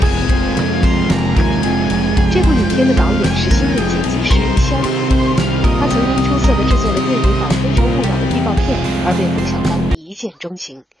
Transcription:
Already playing: distorted electric guitar C4
0.01 fingered electric bass F1, distorted electric guitar F2 C3 F3, overdriven electric guitar F3 G#3 C4, clean electric guitar G#4, lead electric guitar G#5, kick, crash
0.05 overdriven electric guitar F4
0.28 fingered electric bass F1, distorted electric guitar C3 F3, clean electric guitar C5, kick, ride
0.55 distorted electric guitar F2 C3 F3, fingered electric bass F2, ride
0.81 distorted electric guitar C3 F3, clean electric guitar C5, kick, ride
0.85 lead electric guitar C6
1.08 fingered electric bass F1, distorted electric guitar F2 C3 F3, lead electric guitar A#5, snare, ride
1.35 fingered electric bass D#2, distorted electric guitar C3 F3, clean electric guitar A#4, lead electric guitar G#5, kick, ride
1.62 fingered electric bass F1, distorted electric guitar F2 C3 F3, clean electric guitar G#4, ride
1.89 fingered electric bass F1, distorted electric guitar C3 F3, ride
2.16 fingered electric bass F1, distorted electric guitar F2 C3 F3, clean electric guitar G#4, lead electric guitar G#5, kick, ride
2.29 lead electric guitar G5
2.43 fingered electric bass F1, distorted electric guitar C3 F3, clean electric guitar C5, kick, ride
2.57 snare
2.70 distorted electric guitar F2 C3 F3, fingered electric bass F2, ride
2.97 distorted electric guitar C3 F3, clean electric guitar C5, lead electric guitar F5, kick, ride
3.23 fingered electric bass F1, distorted electric guitar F2 C3 F3, lead electric guitar G#5, snare, ride
3.50 fingered electric bass D#2, distorted electric guitar C3 F3, clean electric guitar A#4, kick, ride
3.77 fingered electric bass F1, distorted electric guitar F2 C3 F3, clean electric guitar G#4, lead electric guitar G5, ride
4.04 fingered electric bass B1, distorted electric guitar C3 F3, ride
4.30 fingered electric bass C2, distorted electric guitar C3 G3 C4, overdriven electric guitar C3 D#3 G3 C4 G4, clean electric guitar A#4, lead electric guitar C5, kick, ride
4.56 fingered electric bass C2, distorted electric guitar G3 C4, clean electric guitar C5, kick, ride
4.82 distorted electric guitar C3 G3 C4, fingered electric bass C3, lead electric guitar C5, ride
5.09 distorted electric guitar G3 C4, clean electric guitar C5, kick, ride
5.37 fingered electric bass C2, distorted electric guitar C3 G3 C4, lead electric guitar F5, snare, ride
5.63 fingered electric bass A#2, distorted electric guitar G3 C4, clean electric guitar A#4, lead electric guitar D#5, kick, ride
5.90 fingered electric bass C2, distorted electric guitar C3 G3 C4, clean electric guitar G4, ride
6.17 fingered electric bass C2, distorted electric guitar G3 C4, ride
6.43 fingered electric bass C2, distorted electric guitar C3 G3 C4, clean electric guitar A#4, lead electric guitar D#5, kick, ride
6.70 fingered electric bass C2, distorted electric guitar G3 C4, clean electric guitar C5, kick, ride
6.85 snare
6.97 fingered electric bass C3, distorted electric guitar C3 G3 C4, ride
7.23 distorted electric guitar G3 C4, clean electric guitar C5, kick, ride
7.50 fingered electric bass C2, distorted electric guitar C3 G3 C4, snare, ride
7.77 fingered electric bass A#2, distorted electric guitar G3 C4, clean electric guitar A#4, kick, ride
8.03 fingered electric bass C2, distorted electric guitar C3 G3 C4, clean electric guitar G4, ride
8.30 fingered electric bass E2, distorted electric guitar G3 C4, ride
8.56 fingered electric bass F1, distorted electric guitar F2 C3 F3, overdriven electric guitar F3 G#3 C4 F4, clean electric guitar G#4, kick, crash
8.83 fingered electric bass C2, distorted electric guitar C3 F3, clean electric guitar C5, open hi-hat
9.10 distorted electric guitar F2 C3 F3, fingered electric bass F2, open hi-hat
9.37 fingered electric bass F1, distorted electric guitar C3 F3, clean electric guitar C5, open hi-hat
9.63 fingered electric bass F1, distorted electric guitar F2 C3 F3, snare, open hi-hat
9.90 distorted electric guitar F3, overdriven electric guitar C4 F4, clean electric guitar A#4, kick, open hi-hat

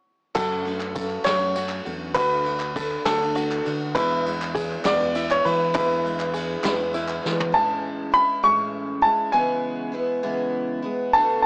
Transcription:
0.35 twelve-string acoustic guitar F#2 C#3 F#3 A3 C#4 F#4, fingered electric bass F#2, five-string banjo F#4, upright piano A4, kick, clap, crash, tambourine
0.52 clap
0.64 twelve-string acoustic guitar F#3 A3 C#4 F#4, clap, ride
0.80 clap
0.95 twelve-string acoustic guitar F#3 A3 C#4 F#4, five-string banjo A4, kick, ride, tambourine
1.10 clap
1.25 fingered electric bass F#2, twelve-string acoustic guitar F#2 C#3 F#3 A3 C#4 F#4, upright piano C#5, snare, clap, ride
1.40 clap, tambourine
1.55 twelve-string acoustic guitar F#3 A3 C#4 F#4, five-string banjo F#4, ride, tambourine
1.69 clap, tambourine
1.85 fingered electric bass E2, twelve-string acoustic guitar F#3 A3 C#4 F#4, ride
2.14 fingered electric bass D2, twelve-string acoustic guitar D3 A3 D4 F#4, five-string banjo F#4, upright piano B4, kick, clap, ride, tambourine
2.30 clap
2.45 twelve-string acoustic guitar A3 D4 F#4, clap, ride
2.60 clap
2.76 twelve-string acoustic guitar D3 A3 D4 F#4, five-string banjo A4, kick, ride, tambourine
2.91 clap
3.05 fingered electric bass D2, twelve-string acoustic guitar D3 A3 D4 F#4, upright piano A4, snare, clap, ride
3.22 clap, tambourine
3.35 twelve-string acoustic guitar D3 A3 D4 F#4, five-string banjo F#4, ride, tambourine
3.52 clap, tambourine
3.65 fingered electric bass D3, twelve-string acoustic guitar A3 D4 F#4, clap, ride
3.95 twelve-string acoustic guitar E2 B2 E3 G#3 B3 E4, upright piano E2 E3 G#3 B3 E4 B4, fingered electric bass E2, five-string banjo E4, kick, clap, ride, tambourine
4.11 clap
4.25 twelve-string acoustic guitar E3 G#3 B3 E4, clap, ride
4.42 clap
4.55 twelve-string acoustic guitar E3 G#3 B3 E4, five-string banjo G#4, kick, ride, tambourine
4.71 clap
4.85 fingered electric bass E2, twelve-string acoustic guitar E2 B2 E3 G#3 B3 E4, upright piano G#3 B3 E4 F#4 D5, snare, clap, ride
5.01 clap, tambourine
5.15 twelve-string acoustic guitar E3 G#3 B3 E4, five-string banjo E4, ride, tambourine
5.31 upright piano C#5, clap
5.45 fingered electric bass E3, twelve-string acoustic guitar E3 G#3 B3 E4, upright piano B4, clap, ride
5.74 twelve-string acoustic guitar E2 B2 E3 G#3 B3 E4, fingered electric bass E2, upright piano E2 E3 G#3 B3 E4 B4, five-string banjo E4, kick, clap, ride, tambourine
5.90 clap, tambourine
6.04 twelve-string acoustic guitar E3 G#3 B3 E4, clap, ride
6.20 clap
6.34 twelve-string acoustic guitar E3 G#3 B3 E4, five-string banjo G#4, ride, tambourine
6.63 twelve-string acoustic guitar E2 B2 E3 G#3 B3 E4, fingered electric bass E2, upright piano G#3 B3 E4 B4, snare, clap, ride
6.80 tambourine
6.93 twelve-string acoustic guitar E3 G#3 B3 E4, five-string banjo E4, ride, tambourine
7.08 clap
7.23 twelve-string acoustic guitar E3 G#3 B3 E4, fingered electric bass E3, snare
7.40 floor tom
7.52 twelve-string acoustic guitar A2 E3 G#3 C#4 E4, upright piano A5
8.12 twelve-string acoustic guitar E3 G#3 C#4 E4, upright piano B5
8.43 twelve-string acoustic guitar A2 E3 G#3 C#4 E4, upright piano C#6
9.02 twelve-string acoustic guitar G#3 C#4 E4, upright piano A5
9.32 twelve-string acoustic guitar C#3 E3 G#3 B3 E4, upright piano G#5
9.92 twelve-string acoustic guitar E3 G#3 B3 E4
10.23 twelve-string acoustic guitar C#3 E3 G#3 B3 E4
10.82 twelve-string acoustic guitar G#3 B3 E4
11.13 twelve-string acoustic guitar A2 D3 A3 B3 F#4, upright piano A5

